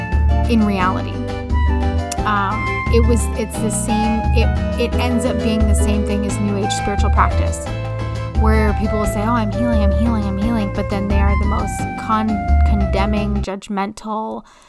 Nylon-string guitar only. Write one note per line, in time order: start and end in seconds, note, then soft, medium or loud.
0.00 0.23 F3 medium
0.00 0.23 A3 medium
0.00 0.23 D4 medium
0.12 0.77 A2 medium
0.30 0.76 F3 medium
0.30 0.76 A3 medium
0.30 0.76 D4 medium
0.81 1.46 G2 medium
0.81 1.01 G3 medium
0.81 1.01 B3 medium
0.81 1.01 D4 medium
1.13 1.60 G3 medium
1.13 1.60 B3 medium
1.13 1.60 D4 medium
1.49 2.14 D3 medium
1.66 2.12 G3 medium
1.66 2.13 B3 medium
1.66 2.13 D4 medium
2.17 2.83 A2 medium
2.17 2.38 G3 medium
2.17 2.38 C4 medium
2.17 2.38 E4 medium
2.51 2.97 G3 medium
2.51 2.98 C4 medium
2.51 2.98 E4 medium
2.87 3.52 E3 medium
3.05 3.50 G3 medium
3.05 3.50 C4 medium
3.05 3.51 E4 medium
3.55 4.20 B2 medium
3.55 3.84 F#3 medium
3.55 3.84 A3 medium
3.55 3.84 D#4 medium
3.89 4.21 F#3 medium
3.89 4.21 A3 medium
3.89 4.22 D#4 medium
4.24 4.89 F#2 medium
4.42 4.87 F#3 medium
4.42 4.88 A3 medium
4.42 4.88 D#4 medium
4.92 5.58 E3 medium
4.92 5.21 B3 medium
4.92 5.21 D4 medium
4.92 5.22 G#4 medium
5.26 5.72 B3 medium
5.26 5.72 D4 medium
5.26 5.73 G#4 medium
5.62 6.27 B2 medium
5.80 6.25 B3 medium
5.80 6.25 D4 medium
5.80 6.25 G#4 medium
6.30 6.95 A2 medium
6.30 6.59 E3 medium
6.30 6.59 C4 medium
6.30 6.59 E4 medium
6.63 6.98 E3 medium
6.63 7.09 C4 medium
6.63 7.10 E4 medium
6.99 7.16 E3 medium
7.17 7.62 E3 medium
7.17 7.63 C4 medium
7.17 7.63 E4 medium
7.67 8.32 A2 medium
7.67 7.87 E3 medium
7.67 7.87 C4 medium
7.67 7.88 E4 medium
8.00 8.36 E3 medium
8.00 8.47 C4 medium
8.00 8.47 E4 medium
8.37 8.53 E3 medium
8.55 9.00 E3 medium
8.55 9.00 C4 medium
8.55 9.00 E4 medium
9.05 9.70 A2 medium
9.05 9.51 G3 medium
9.05 9.51 C4 medium
9.05 9.51 E4 medium
9.53 10.01 G3 medium
9.53 10.01 C4 medium
9.53 10.01 E4 medium
9.74 10.39 E3 medium
10.06 10.36 G3 medium
10.06 10.36 C4 medium
10.06 10.36 E4 medium
10.42 11.07 A2 medium
10.42 10.74 F3 medium
10.42 10.74 C4 medium
10.42 10.75 D4 medium
10.91 11.38 F3 medium
10.91 11.38 C4 medium
10.91 11.38 D4 medium
11.11 11.76 A2 medium
11.44 11.73 F3 medium
11.44 11.74 C4 medium
11.44 11.74 D4 medium
11.79 12.44 G2 medium
11.79 12.11 F3 medium
11.79 12.12 C4 medium
11.79 12.12 D4 medium
12.28 12.58 F3 medium
12.28 12.58 C4 medium
12.28 12.59 D4 medium
12.48 13.13 D3 medium
12.67 12.95 F3 medium
12.67 12.95 C4 medium
12.67 12.95 D4 medium
12.97 13.44 G3 medium
12.97 13.44 A3 medium
12.97 13.44 E4 medium
13.17 13.44 C3 medium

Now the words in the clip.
in reality. Um, it was it's the same it it ends up being the same thing as new age spiritual practice where people will say, "Oh, I'm healing, I'm healing, I'm healing," but then they are the most con- condemning, judgmental,